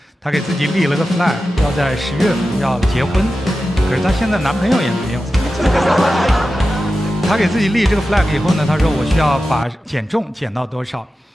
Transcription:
0.33 snare
0.48 snare
0.63 snare
0.79 snare
0.94 snare
1.10 snare
1.26 snare
1.57 C2 C3 G3 C4, kick, open hi-hat
1.89 open hi-hat
2.20 A#1 A#2 F3 A#3, snare, open hi-hat
2.50 C2 C3 G3, open hi-hat
2.82 F2 F3 C4 F4, kick, open hi-hat
3.14 C2 C3 G3 C4, kick, open hi-hat
3.31 snare
3.46 C2 C3 G3, snare, open hi-hat
3.76 F#2 F#3 C#4 F#4, kick, open hi-hat
3.95 snare
4.07 C2 C3 G3 C4, kick, open hi-hat
4.41 open hi-hat
4.70 A#2 A#3 F4 A#4, snare, open hi-hat
5.02 C2 C3 G3, open hi-hat
5.33 C2 C3 G3 C4, kick, open hi-hat
5.65 F2 F3 C4 F4, kick, open hi-hat
5.83 snare
5.98 snare, open hi-hat
6.27 C2 C3 G3 C4, kick, open hi-hat
6.59 G#1 G#2 D#3 G#3, kick, open hi-hat
6.93 open hi-hat
7.22 F1 F2 C3 F3, snare, open hi-hat
7.54 G#1 G#2 D#3, open hi-hat
7.84 C2 C3 G3 C4, kick, open hi-hat
8.17 G#1 G#2 D#3 G#3, kick, open hi-hat
8.48 G#1 G#2 D#3, snare, open hi-hat
8.80 D2 D3 A3 D4, kick, open hi-hat
9.11 D#2 D#3 A#3 D#4, kick, open hi-hat
9.43 open hi-hat

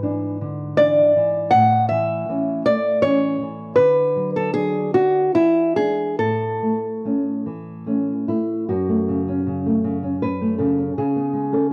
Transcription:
Already playing: G#2 B4
0.03 E3 D4
0.41 D3
0.77 E3 D4 D5
1.16 E3
1.51 A2 F#5
1.89 E3 E5
2.29 E3 C#4
2.66 A3 D5
3.02 E3 C#4 C#5
3.41 E3
3.76 D3 B4
4.16 F#3
4.36 A4
4.54 F#3 D4 G#4
4.94 D4 F#4
5.35 E3 E4
5.76 G#3 D4 G#4
6.19 A2 A4
6.63 A3
7.05 A3 C#4
7.46 E3
7.86 A3 C#4
8.28 A3 E4
8.69 F#2 F#4
8.89 A3
9.08 C#3
9.28 C#4
9.47 C#3
9.66 A3
9.84 C#3
10.03 C#4
10.22 B4
10.41 A3
10.58 C#3 A4
10.78 C#4
10.98 C#3 G#4
11.16 B3
11.33 G#3
11.52 C#4 A4

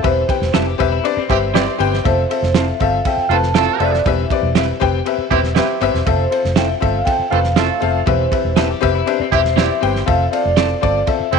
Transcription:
0.02 E1 E3 C4 G4 B4 C5 E5, kick, ride
0.28 C4 G4 B4 G5, kick, ride
0.41 E1, snare
0.52 F1 G3 C4 E4 G4 A4 B4 E5, snare, ride
0.67 G4
0.78 E1 C4 G4 B4 E5, kick, ride
0.92 E4
1.03 C4 D4 G4 B4 D5, ride
1.17 C4, muted fingered electric bass stroke
1.29 G1 C4 E4 G4 B4 E5, kick, ride
1.53 G3 C4 E4 G4 B4 D5, snare, ride
1.78 G1 C4 G4 B4 G5, ride
1.94 snare
2.04 F1 C4 F4 A4 C5 E5, kick, ride
2.29 C4 F4 A4 E5, ride
2.42 F1, snare
2.54 C4 E4 F4 A4 C5 E5 F5, snare, ride
2.80 G1 C4 F4 A4 E5 F5, kick, ride
3.05 C4 F4 A4 E5 G5, kick, ride
3.17 muted fingered electric bass stroke
3.29 F1 A3 C4 F4 A4 B4 A5, ride
3.43 snare
3.54 A3 C4 E4 F4 A4 C5 E5, snare, ride
3.80 F1 C4 F4 A4 D5 E5, ride
3.94 snare
4.05 E1 E3 C4 G4 B4 E5, kick, ride
4.30 C4 G4 B4 D5, kick, ride
4.43 E1
4.55 G3 C4 E4 G4 B4 E5, snare, ride
4.80 F1 C4 G4 B4 G5, kick, ride
5.05 C4 G4 B4 E5, ride
5.18 muted fingered electric bass stroke
5.30 E1 C4 E4 G4 B4 E5, kick, ride
5.44 snare
5.55 G3 C4 E4 G4 B4 E5, snare, ride
5.81 G1 C4 G4 B4 E5, ride
5.94 E1, snare
6.06 F1 C4 F4 A4 C5 E5, kick, ride
6.30 C4 F4 A4 C5, ride
6.44 F1, snare
6.55 C4 E4 F4 A4 C5 E5 G5, snare, ride
6.80 G1 C4 F4 A4 E5 F5, kick, ride
7.05 C4 F4 A4 E5 G5, kick, ride
7.19 muted fingered electric bass stroke
7.30 F1 A3 C4 F4 A4 B4 F5, ride
7.44 snare
7.55 A3 C4 E4 F4 A4 C5 E5, snare, ride
7.80 F1 C4 F4 A4 E5 F5, ride
8.06 E1 E3 C4 G4 B4 C5 E5, kick, ride
8.31 C4 G4 B4 E5, kick, ride
8.44 E1
8.55 B3 C4 E4 G4 A4 B4 E5, snare, ride
8.70 G4
8.81 F1 C4 G4 B4 E5, kick, ride
8.95 E4
9.06 C4 D4 G4 B4 E5, ride
9.20 C4, muted fingered electric bass stroke
9.31 E1 C4 E4 G4 B4 E5, kick, ride
9.45 snare
9.55 B3 C4 E4 G4 B4 D5, snare, ride
9.80 G1 C4 G4 B4 G5, ride
9.96 snare
10.06 F1 C4 F4 A4 E5 F5, kick, ride
10.26 E5
10.31 C4 F4 A4 D5 F5, ride
10.45 F1
10.56 C4 E4 F4 A4 C5 D5, snare, ride
10.81 G1 C4 F4 A4 D5, kick, ride
11.06 C4 F4 A4 E5, kick, ride
11.20 muted fingered electric bass stroke
11.31 F1 A3 C4 E4 F4 A4 E5 G5, ride

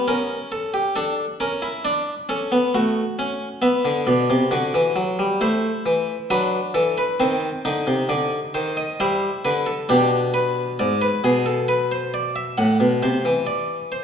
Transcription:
0.08 C#4 A#4
0.52 A4
0.74 G4
0.96 D4 A4
1.40 C#4 A#4
1.62 E4
1.85 D4 D5
2.29 C#4 A4
2.52 B3
2.74 A3 F#4
3.19 C#4
3.62 B3 E5
3.85 D3
4.07 B2 D5
4.30 C3
4.51 D3 F#4
4.74 E3
4.96 F#3
5.19 G3
5.41 A3 E4 C5
5.86 E3
6.30 F#3 D4 B4
6.74 E3 A4
6.98 B4
7.20 D#3 C4 C5
7.65 D3 D#4
7.87 C3
8.09 D3 D5
8.54 D#3 C5
8.77 D#5
9.00 G3 E4 C5
9.45 D3 B4
9.66 A4
9.89 B2 D4 G4
10.34 B4
10.79 G#2 D5
11.01 B4
11.24 B2 G#4
11.46 A4
11.68 B4
11.92 C5
12.14 D5
12.36 E5
12.58 A2 F#5
12.80 B2
13.03 C3 C5
13.25 E3
13.47 D5
13.92 C5

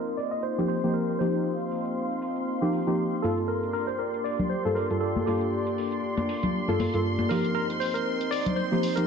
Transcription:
Already playing: F3 A#3 C4 D#4 F4 G4 A#4 D#5 C6
0.07 closed hi-hat
0.17 D5, open hi-hat
0.31 D#5, closed hi-hat
0.43 C5
0.58 F3 A#3 D#4 G4
0.68 C5, open hi-hat
0.83 F3 A#3 D#4 G4, closed hi-hat
0.94 A#4
1.19 F3 A#3 D#4 G4 C5 F5, open hi-hat
1.34 closed hi-hat
1.60 closed hi-hat
1.71 open hi-hat
1.85 closed hi-hat
2.11 closed hi-hat
2.22 open hi-hat
2.36 closed hi-hat
2.61 F3 A#3 D#4 G4
2.73 open hi-hat
2.87 F3 A#3 D#4 G4, closed hi-hat
3.22 G2 A#3 F4 A4, open hi-hat
3.38 closed hi-hat
3.48 A#3 D4 G4 A#4 D5
3.63 closed hi-hat
3.73 A#4, open hi-hat
3.87 C5, closed hi-hat
3.99 A#4
4.14 closed hi-hat
4.24 D5, open hi-hat
4.39 closed hi-hat, low conga
4.50 C5
4.65 G2 A#3 F4 A4
4.75 A#4, open hi-hat
4.90 G2 A#3 F4 A4, closed hi-hat
5.00 A4
5.16 high conga
5.26 G2 A#3 F4 G4 A4, open hi-hat
5.41 closed hi-hat
5.67 closed hi-hat
5.78 open hi-hat
5.92 closed hi-hat
6.17 closed hi-hat, high conga
6.29 open hi-hat
6.43 closed hi-hat, low conga
6.68 G2 A#3 F4 A4, high conga
6.80 open hi-hat, high conga
6.94 G2 A#3 F4 A4, closed hi-hat
7.19 high conga
7.29 F3 A#3 C4 D#4 G4 A#4 C5, open hi-hat
7.45 closed hi-hat
7.55 A#4
7.70 closed hi-hat
7.80 C5, open hi-hat
7.94 A#4, closed hi-hat
8.21 closed hi-hat
8.31 D5, open hi-hat
8.46 closed hi-hat, low conga
8.56 C5
8.72 F3 A#3 D#4 G4
8.83 open hi-hat
8.96 F3 A#3 D#4 G4 A#4, closed hi-hat

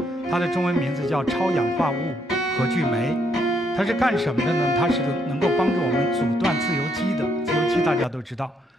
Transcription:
0.00 C4
0.24 F4
0.75 C4 C#4
1.02 G#4
1.27 C4 F4
1.53 F4
1.79 C4 C#4
2.30 F#4
2.56 A#3
2.83 D#4 F4
3.08 A#3
3.33 F4
3.86 A#3 C#4
4.12 G#4
4.38 C4 F4
4.63 F4
4.89 C4 C#4
5.41 F4 G#4
5.67 C4
5.93 C#4 F4
6.19 A#3
6.44 D#4 F#4
6.96 A#3 D#4
7.22 F#4
7.48 F4 A#4
7.74 D#4
7.99 C#4 A#4

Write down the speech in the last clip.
它的中文名字叫超氧化物核聚酶，它是干什么的呢？它是能够帮助我们阻断自由基的。自由基大家都知道，